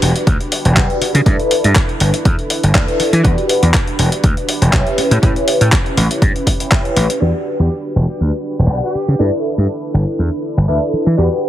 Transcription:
Already playing: D4 F#4 G4 B4
0.02 E1, open hi-hat, shaker
0.16 closed hi-hat, shaker
0.27 D2, kick, closed hi-hat
0.41 closed hi-hat, shaker
0.52 open hi-hat, shaker
0.65 E1, closed hi-hat, shaker
0.76 B1 D4 F#4 G4 B4, kick, clap, closed hi-hat
0.90 closed hi-hat, shaker
1.01 muted slap bass stroke, open hi-hat, shaker
1.15 C#3, closed hi-hat, shaker
1.26 G2 D4 E4 A4 B4, kick, closed hi-hat, shaker
1.40 closed hi-hat, shaker
1.51 open hi-hat, shaker
1.64 G2, closed hi-hat
1.75 kick, clap, closed hi-hat
1.89 closed hi-hat
2.00 G1, open hi-hat, shaker
2.14 closed hi-hat, shaker
2.25 E2, kick, closed hi-hat, shaker
2.39 closed hi-hat, shaker
2.50 open hi-hat
2.63 G1, closed hi-hat
2.74 D2 D4 E4 A4 B4, kick, clap, closed hi-hat
2.88 closed hi-hat, shaker
3.00 muted slap bass stroke, open hi-hat, shaker
3.13 E3, closed hi-hat, shaker
3.23 E2 D4 F#4 G4 B4, kick, closed hi-hat
3.38 closed hi-hat, shaker
3.49 open hi-hat, shaker
3.62 E2, closed hi-hat, shaker
3.74 kick, clap, closed hi-hat
3.87 closed hi-hat
3.99 E1, open hi-hat, shaker
4.12 closed hi-hat, shaker
4.24 D2, kick, closed hi-hat
4.37 closed hi-hat, shaker
4.48 open hi-hat, shaker
4.62 E1, closed hi-hat
4.73 C#4 E4 G4 B4, kick, clap, closed hi-hat
4.87 closed hi-hat, shaker
4.98 muted slap bass stroke, open hi-hat, shaker
5.11 A2, closed hi-hat
5.22 A2 C#4 E4 G4 B4, kick, closed hi-hat
5.36 closed hi-hat, shaker
5.48 open hi-hat, shaker
5.61 A2, closed hi-hat
5.72 kick, clap, closed hi-hat
5.86 closed hi-hat, shaker
5.97 A1, open hi-hat, shaker
6.10 closed hi-hat, shaker
6.22 G2, kick, closed hi-hat
6.35 closed hi-hat, shaker
6.47 kick, open hi-hat
6.60 closed hi-hat
6.71 C#4 E4 G4 B4, kick, clap, closed hi-hat
6.85 closed hi-hat, shaker
6.96 A1, open hi-hat, shaker
7.10 closed hi-hat
7.20 E2 D4 F#4 G4 B4
7.59 E2 G4
7.96 E1
8.21 D2
8.59 E1
8.70 B1 D4 G4 B4 F#5
8.84 G4
8.95 muted slap bass stroke
9.08 C#3
9.19 G2 D4 E4 A4 B4
9.58 G2
9.94 G1
10.19 E2
10.57 G1
10.68 D2 D4 E4 A4 B4
10.93 muted slap bass stroke
11.06 E3
11.17 E2 D4 F#4 G4 B4

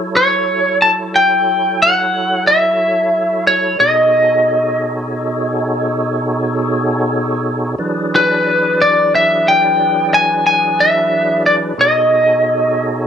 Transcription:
Already playing: F#3 E4 A4 C#5
0.17 C#5
0.82 A5
1.16 G5
1.82 F#5
2.47 E5
3.47 C#5
3.79 B2 D#4 F#4 G#4 A4 C#5 D#5
7.78 E3 F#3 D4 G#4 B4 D5
8.16 B4
8.82 D5
9.15 E5
9.48 G5
10.14 G#5
10.47 G#5
10.80 E5
11.46 D5
11.78 B2 D#4 F#4 G#4 A4 C#5 D#5

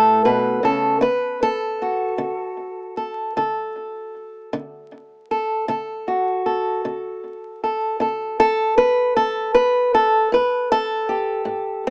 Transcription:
Already playing: A2 A3 G4 A4
0.25 B2 B4
0.63 C#3 A4
1.01 D3 B4
1.43 A4
1.82 F#4
2.18 D3
2.97 A4
3.37 D3 A4
4.53 D3
5.31 A4
5.68 D3 A4
6.08 F#4
6.46 A4
6.85 D3
7.64 A4
8.00 D3 A4
8.40 A4
8.78 B4
9.16 D3 A4
9.54 B4
9.95 A4
10.32 A2 B4
10.72 A4
11.09 G4
11.45 A2
11.87 C4

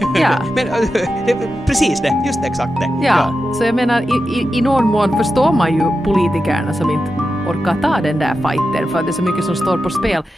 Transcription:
0.02 C3 A#3 D#4 C6
0.37 G3
0.72 G4 A#5
1.07 G3 G5
1.40 D#4
1.75 G3 G5
2.09 F2 G#3 G#5
2.44 C3
2.76 C4 A#5
3.10 C3 C6
3.43 G#3
3.77 C3
4.10 F2 D3 D6
4.43 D3
4.78 G#3 A#5
5.11 D3 G#5
5.45 F3
5.80 D3 G#5
6.13 G2 B3 B5
6.48 D3
6.83 B3 C6
7.17 D3 D6
7.52 G3
7.87 D3
8.22 C3 G3 D#4
8.57 G3 C6
8.91 D#4
9.25 G3 D#6
9.59 C4 D#6
9.93 G3 D6

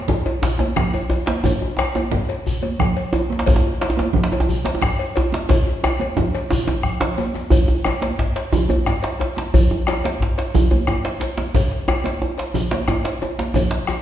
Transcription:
0.08 bombo rim, bombo low, djembe tone, low conga
0.26 cowbell, djembe slap, djembe tone
0.42 djembe slap, djembe bass, shekere
0.59 cowbell, djembe tone, high conga
0.76 bombo rim, bombo low, djembe slap, high conga, low conga
0.93 cowbell, djembe slap, djembe tone, shekere
1.10 bombo rim, cowbell, djembe slap, djembe tone, shekere
1.26 djembe slap, high conga
1.44 bombo low, cowbell, djembe tone, djembe bass, low conga, shekere
1.62 djembe tone
1.77 bombo rim, cowbell, djembe slap, djembe tone, high conga, shekere
1.95 cowbell, djembe tone, high conga
2.12 bombo rim, bombo low, djembe tone, low conga
2.29 cowbell, djembe slap
2.47 djembe bass, shekere
2.63 cowbell, high conga, djembe tone
2.80 bombo rim, bombo low, djembe slap, high conga, low conga
2.97 cowbell, djembe slap, shekere
3.13 bombo rim, cowbell, djembe slap, djembe tone, shekere
3.16 djembe tone
3.30 djembe slap, high conga
3.39 djembe slap
3.46 bombo low, cowbell, djembe tone, low conga, djembe bass, shekere
3.56 djembe tone
3.67 djembe tone
3.81 cowbell, djembe slap, high conga, shekere
3.90 djembe tone
3.97 cowbell, high conga, djembe tone
4.13 bombo rim, bombo low, djembe tone, low conga
4.24 djembe slap
4.32 cowbell, djembe slap, djembe tone
4.40 djembe tone
4.49 djembe bass, shekere
4.65 cowbell, djembe slap, high conga, djembe tone
4.75 djembe tone
4.82 bombo rim, bombo low, djembe slap, high conga, low conga
4.99 cowbell, djembe slap, shekere
5.16 bombo rim, cowbell, djembe slap, djembe tone, shekere
5.32 djembe slap, high conga
5.49 bombo rim, bombo low, cowbell, djembe tone, low conga, djembe bass, shekere
5.67 djembe tone
5.84 bombo rim, cowbell, djembe slap, djembe tone
6.00 bombo rim, cowbell, high conga
6.17 bombo rim, bombo low, djembe tone, high conga, low conga
6.34 cowbell, djembe slap, high conga, shekere
6.50 bombo rim, djembe tone, djembe bass, shekere
6.67 bombo rim, cowbell, djembe tone, low conga
6.83 bombo rim, bombo low, low conga, shekere
7.01 cowbell, djembe slap, low conga
7.18 bombo rim, cowbell, high conga, djembe tone, shekere
7.34 bombo rim, djembe slap, high conga, shekere
7.50 bombo low, cowbell, djembe slap, djembe bass, low conga, shekere
7.68 bombo rim, djembe bass
7.85 bombo rim, cowbell, djembe slap, djembe tone, high conga
8.02 cowbell, djembe slap, high conga
8.19 bombo rim, bombo low, djembe slap
8.36 bombo rim, cowbell, djembe slap
8.53 high conga, djembe tone, djembe bass, low conga, shekere
8.69 bombo rim, cowbell, djembe slap, high conga, djembe bass
8.86 bombo rim, bombo low, djembe slap, djembe tone
9.03 cowbell, djembe slap, high conga
9.20 cowbell, djembe slap, djembe tone
9.36 djembe slap, high conga
9.38 djembe slap
9.54 bombo low, cowbell, djembe slap, djembe bass, low conga, shekere
9.71 bombo rim, djembe bass
9.87 bombo rim, cowbell, djembe slap, djembe tone, high conga
10.04 cowbell, djembe slap, high conga
10.20 bombo rim, bombo low, djembe slap
10.38 bombo rim, cowbell, djembe slap
10.54 high conga, djembe tone, low conga, djembe bass, shekere
10.71 bombo rim, cowbell, djembe slap, high conga, djembe bass
10.87 bombo rim, bombo low, djembe slap, djembe tone
11.05 cowbell, djembe slap, high conga
11.20 cowbell, djembe slap, djembe tone
11.37 djembe slap, high conga
11.54 bombo low, cowbell, djembe slap, djembe bass, low conga, shekere
11.72 bombo rim
11.88 bombo rim, cowbell, djembe slap, djembe tone, high conga
12.04 cowbell, djembe slap, high conga
12.22 djembe slap, djembe tone
12.38 bombo rim, cowbell, djembe slap
12.39 djembe slap
12.54 high conga, djembe tone, low conga, djembe bass, shekere
12.71 bombo rim, cowbell, djembe slap, high conga
12.88 bombo rim, bombo low, djembe slap, djembe tone
13.04 cowbell, djembe slap, high conga
13.22 cowbell, djembe tone
13.39 djembe slap, high conga
13.54 bombo low, cowbell, djembe tone, djembe bass, low conga, shekere
13.71 bombo rim, djembe slap
13.87 bombo rim, djembe slap, djembe tone, shekere

